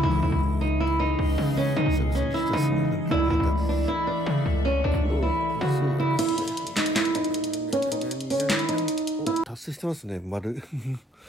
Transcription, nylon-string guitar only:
0, 0, Header, 1, 2, 480
1, 0, Start_track
1, 0, Key_signature, 4, "minor"
1, 0, Tempo, 384615
1, 42, Time_signature, 4, 2, 24, 8
1, 11776, End_track
2, 0, Start_track
2, 0, Title_t, "Nylon-string guitar"
2, 0, Program_c, 0, 24
2, 43, Note_on_c, 0, 64, 96
2, 263, Note_off_c, 0, 64, 0
2, 284, Note_on_c, 0, 64, 68
2, 504, Note_off_c, 0, 64, 0
2, 762, Note_on_c, 0, 63, 73
2, 983, Note_off_c, 0, 63, 0
2, 1003, Note_on_c, 0, 64, 88
2, 1223, Note_off_c, 0, 64, 0
2, 1243, Note_on_c, 0, 63, 85
2, 1920, Note_off_c, 0, 63, 0
2, 1963, Note_on_c, 0, 61, 97
2, 2183, Note_off_c, 0, 61, 0
2, 2201, Note_on_c, 0, 63, 79
2, 2422, Note_off_c, 0, 63, 0
2, 2682, Note_on_c, 0, 61, 78
2, 2903, Note_off_c, 0, 61, 0
2, 2922, Note_on_c, 0, 64, 82
2, 3143, Note_off_c, 0, 64, 0
2, 3160, Note_on_c, 0, 63, 78
2, 3838, Note_off_c, 0, 63, 0
2, 3884, Note_on_c, 0, 64, 98
2, 4104, Note_off_c, 0, 64, 0
2, 4122, Note_on_c, 0, 64, 73
2, 4343, Note_off_c, 0, 64, 0
2, 4603, Note_on_c, 0, 62, 74
2, 4823, Note_off_c, 0, 62, 0
2, 4842, Note_on_c, 0, 64, 89
2, 5063, Note_off_c, 0, 64, 0
2, 5083, Note_on_c, 0, 62, 74
2, 5759, Note_off_c, 0, 62, 0
2, 5803, Note_on_c, 0, 61, 93
2, 6023, Note_off_c, 0, 61, 0
2, 6042, Note_on_c, 0, 62, 81
2, 6262, Note_off_c, 0, 62, 0
2, 6521, Note_on_c, 0, 64, 82
2, 6973, Note_off_c, 0, 64, 0
2, 7002, Note_on_c, 0, 66, 69
2, 7453, Note_off_c, 0, 66, 0
2, 7482, Note_on_c, 0, 64, 85
2, 7703, Note_off_c, 0, 64, 0
2, 7722, Note_on_c, 0, 64, 100
2, 7943, Note_off_c, 0, 64, 0
2, 7964, Note_on_c, 0, 64, 69
2, 8184, Note_off_c, 0, 64, 0
2, 8443, Note_on_c, 0, 63, 78
2, 8663, Note_off_c, 0, 63, 0
2, 8682, Note_on_c, 0, 64, 92
2, 8903, Note_off_c, 0, 64, 0
2, 8924, Note_on_c, 0, 63, 87
2, 9600, Note_off_c, 0, 63, 0
2, 9644, Note_on_c, 0, 61, 103
2, 9863, Note_off_c, 0, 61, 0
2, 9882, Note_on_c, 0, 63, 77
2, 10103, Note_off_c, 0, 63, 0
2, 10363, Note_on_c, 0, 61, 82
2, 10583, Note_off_c, 0, 61, 0
2, 10602, Note_on_c, 0, 64, 83
2, 10822, Note_off_c, 0, 64, 0
2, 10841, Note_on_c, 0, 63, 84
2, 11519, Note_off_c, 0, 63, 0
2, 11564, Note_on_c, 0, 64, 104
2, 11776, Note_off_c, 0, 64, 0
2, 11776, End_track
0, 0, End_of_file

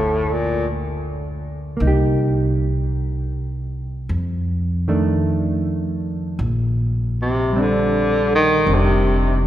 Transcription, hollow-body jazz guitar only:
0, 0, Header, 1, 2, 480
1, 0, Start_track
1, 0, Tempo, 1145038
1, 756, Time_signature, 4, 2, 24, 8
1, 3969, End_track
2, 0, Start_track
2, 0, Title_t, "Hollow-body jazz guitar"
2, 0, Program_c, 0, 26
2, 0, Note_on_c, 0, 55, 41
2, 0, Note_on_c, 0, 65, 38
2, 0, Note_on_c, 0, 69, 37
2, 741, Note_on_c, 0, 58, 45
2, 752, Note_off_c, 0, 55, 0
2, 757, Note_off_c, 0, 65, 0
2, 760, Note_off_c, 0, 69, 0
2, 763, Note_on_c, 0, 63, 45
2, 785, Note_on_c, 0, 67, 48
2, 1712, Note_off_c, 0, 58, 0
2, 1723, Note_off_c, 0, 63, 0
2, 1735, Note_off_c, 0, 67, 0
2, 2045, Note_on_c, 0, 51, 49
2, 2049, Note_on_c, 0, 57, 50
2, 2051, Note_on_c, 0, 62, 46
2, 2678, Note_off_c, 0, 51, 0
2, 2680, Note_off_c, 0, 57, 0
2, 2681, Note_off_c, 0, 62, 0
2, 3155, Note_on_c, 0, 55, 40
2, 3170, Note_on_c, 0, 60, 43
2, 3177, Note_on_c, 0, 62, 47
2, 3624, Note_off_c, 0, 55, 0
2, 3629, Note_on_c, 0, 55, 35
2, 3632, Note_off_c, 0, 60, 0
2, 3637, Note_on_c, 0, 60, 39
2, 3638, Note_off_c, 0, 62, 0
2, 3643, Note_on_c, 0, 62, 46
2, 3969, Note_off_c, 0, 55, 0
2, 3969, Note_off_c, 0, 60, 0
2, 3969, Note_off_c, 0, 62, 0
2, 3969, End_track
0, 0, End_of_file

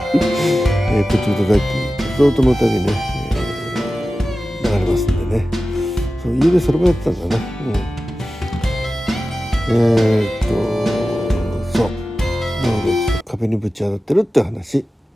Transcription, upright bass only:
0, 0, Header, 1, 2, 480
1, 0, Start_track
1, 0, Tempo, 443459
1, 1674, Time_signature, 4, 2, 24, 8
1, 14294, End_track
2, 0, Start_track
2, 0, Title_t, "Upright bass"
2, 0, Program_c, 0, 32
2, 222, Note_on_c, 0, 45, 93
2, 694, Note_off_c, 0, 45, 0
2, 709, Note_on_c, 0, 43, 91
2, 1177, Note_off_c, 0, 43, 0
2, 1190, Note_on_c, 0, 47, 95
2, 1657, Note_off_c, 0, 47, 0
2, 1668, Note_on_c, 0, 36, 84
2, 2045, Note_off_c, 0, 36, 0
2, 2141, Note_on_c, 0, 29, 71
2, 2553, Note_off_c, 0, 29, 0
2, 2627, Note_on_c, 0, 31, 77
2, 3037, Note_off_c, 0, 31, 0
2, 3105, Note_on_c, 0, 33, 75
2, 3516, Note_off_c, 0, 33, 0
2, 3584, Note_on_c, 0, 34, 84
2, 4339, Note_off_c, 0, 34, 0
2, 4541, Note_on_c, 0, 33, 80
2, 4953, Note_off_c, 0, 33, 0
2, 5023, Note_on_c, 0, 31, 82
2, 5435, Note_off_c, 0, 31, 0
2, 5503, Note_on_c, 0, 29, 89
2, 6258, Note_off_c, 0, 29, 0
2, 6461, Note_on_c, 0, 36, 76
2, 7217, Note_off_c, 0, 36, 0
2, 7422, Note_on_c, 0, 31, 81
2, 8178, Note_off_c, 0, 31, 0
2, 8381, Note_on_c, 0, 38, 71
2, 9138, Note_off_c, 0, 38, 0
2, 9342, Note_on_c, 0, 36, 80
2, 9723, Note_off_c, 0, 36, 0
2, 9827, Note_on_c, 0, 29, 80
2, 10239, Note_off_c, 0, 29, 0
2, 10312, Note_on_c, 0, 31, 78
2, 10721, Note_off_c, 0, 31, 0
2, 10788, Note_on_c, 0, 33, 77
2, 11200, Note_off_c, 0, 33, 0
2, 11271, Note_on_c, 0, 34, 84
2, 12025, Note_off_c, 0, 34, 0
2, 12233, Note_on_c, 0, 29, 86
2, 12987, Note_off_c, 0, 29, 0
2, 13190, Note_on_c, 0, 29, 86
2, 13946, Note_off_c, 0, 29, 0
2, 14151, Note_on_c, 0, 36, 84
2, 14294, Note_off_c, 0, 36, 0
2, 14294, End_track
0, 0, End_of_file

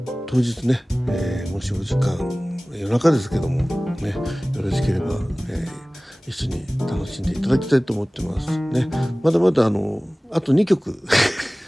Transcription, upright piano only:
0, 0, Header, 1, 2, 480
1, 0, Start_track
1, 0, Key_signature, 0, "major"
1, 0, Tempo, 280112
1, 108, Time_signature, 4, 2, 24, 8
1, 16397, End_track
2, 0, Start_track
2, 0, Title_t, "Upright piano"
2, 0, Program_c, 0, 0
2, 114, Note_on_c, 0, 57, 50
2, 119, Note_on_c, 0, 62, 45
2, 123, Note_on_c, 0, 67, 46
2, 135, Note_on_c, 0, 72, 57
2, 376, Note_off_c, 0, 57, 0
2, 378, Note_off_c, 0, 62, 0
2, 381, Note_off_c, 0, 67, 0
2, 387, Note_off_c, 0, 72, 0
2, 1834, Note_on_c, 0, 48, 52
2, 1842, Note_on_c, 0, 57, 49
2, 1847, Note_on_c, 0, 62, 43
2, 1854, Note_on_c, 0, 74, 59
2, 1856, Note_on_c, 0, 67, 50
2, 2464, Note_off_c, 0, 48, 0
2, 2468, Note_off_c, 0, 57, 0
2, 2470, Note_off_c, 0, 62, 0
2, 2474, Note_off_c, 0, 74, 0
2, 2475, Note_off_c, 0, 67, 0
2, 3254, Note_on_c, 0, 57, 48
2, 3257, Note_on_c, 0, 62, 48
2, 3269, Note_on_c, 0, 67, 46
2, 3275, Note_on_c, 0, 71, 59
2, 3433, Note_off_c, 0, 57, 0
2, 3434, Note_off_c, 0, 62, 0
2, 3440, Note_off_c, 0, 67, 0
2, 3443, Note_off_c, 0, 71, 0
2, 3744, Note_on_c, 0, 55, 53
2, 3760, Note_on_c, 0, 60, 46
2, 3763, Note_on_c, 0, 65, 50
2, 3773, Note_on_c, 0, 70, 65
2, 3917, Note_off_c, 0, 55, 0
2, 3925, Note_off_c, 0, 60, 0
2, 3927, Note_off_c, 0, 65, 0
2, 3932, Note_off_c, 0, 70, 0
2, 5192, Note_on_c, 0, 52, 57
2, 5205, Note_on_c, 0, 57, 51
2, 5212, Note_on_c, 0, 62, 55
2, 5212, Note_on_c, 0, 67, 66
2, 5361, Note_off_c, 0, 52, 0
2, 5368, Note_off_c, 0, 57, 0
2, 5371, Note_off_c, 0, 62, 0
2, 5371, Note_off_c, 0, 67, 0
2, 5667, Note_on_c, 0, 52, 52
2, 5673, Note_on_c, 0, 57, 46
2, 5681, Note_on_c, 0, 62, 46
2, 5690, Note_on_c, 0, 67, 53
2, 5839, Note_off_c, 0, 52, 0
2, 5842, Note_off_c, 0, 57, 0
2, 5846, Note_off_c, 0, 62, 0
2, 5850, Note_off_c, 0, 67, 0
2, 6328, Note_on_c, 0, 52, 58
2, 6331, Note_on_c, 0, 57, 52
2, 6343, Note_on_c, 0, 62, 48
2, 6344, Note_on_c, 0, 67, 60
2, 6601, Note_off_c, 0, 52, 0
2, 6603, Note_off_c, 0, 57, 0
2, 6608, Note_off_c, 0, 62, 0
2, 6609, Note_off_c, 0, 67, 0
2, 7102, Note_on_c, 0, 52, 58
2, 7117, Note_on_c, 0, 57, 48
2, 7118, Note_on_c, 0, 62, 56
2, 7124, Note_on_c, 0, 65, 59
2, 7277, Note_off_c, 0, 52, 0
2, 7284, Note_off_c, 0, 57, 0
2, 7285, Note_off_c, 0, 62, 0
2, 7288, Note_off_c, 0, 65, 0
2, 8074, Note_on_c, 0, 52, 53
2, 8084, Note_on_c, 0, 57, 52
2, 8088, Note_on_c, 0, 62, 50
2, 8095, Note_on_c, 0, 67, 60
2, 8243, Note_off_c, 0, 52, 0
2, 8248, Note_off_c, 0, 57, 0
2, 8250, Note_off_c, 0, 62, 0
2, 8254, Note_off_c, 0, 67, 0
2, 8549, Note_on_c, 0, 56, 53
2, 8557, Note_on_c, 0, 59, 51
2, 8567, Note_on_c, 0, 62, 50
2, 8568, Note_on_c, 0, 68, 58
2, 8721, Note_off_c, 0, 56, 0
2, 8725, Note_off_c, 0, 59, 0
2, 8730, Note_off_c, 0, 62, 0
2, 8730, Note_off_c, 0, 68, 0
2, 11645, Note_on_c, 0, 53, 58
2, 11651, Note_on_c, 0, 58, 56
2, 11660, Note_on_c, 0, 63, 56
2, 11667, Note_on_c, 0, 68, 61
2, 11902, Note_off_c, 0, 53, 0
2, 11906, Note_off_c, 0, 58, 0
2, 11910, Note_off_c, 0, 63, 0
2, 11913, Note_off_c, 0, 68, 0
2, 12894, Note_on_c, 0, 53, 50
2, 12904, Note_on_c, 0, 58, 54
2, 12905, Note_on_c, 0, 63, 47
2, 12913, Note_on_c, 0, 69, 62
2, 13056, Note_off_c, 0, 53, 0
2, 13061, Note_off_c, 0, 58, 0
2, 13062, Note_off_c, 0, 63, 0
2, 13066, Note_off_c, 0, 69, 0
2, 15277, Note_on_c, 0, 53, 58
2, 15292, Note_on_c, 0, 58, 58
2, 15297, Note_on_c, 0, 63, 54
2, 15303, Note_on_c, 0, 67, 68
2, 15448, Note_off_c, 0, 53, 0
2, 15455, Note_off_c, 0, 58, 0
2, 15457, Note_off_c, 0, 63, 0
2, 15460, Note_off_c, 0, 67, 0
2, 16397, End_track
0, 0, End_of_file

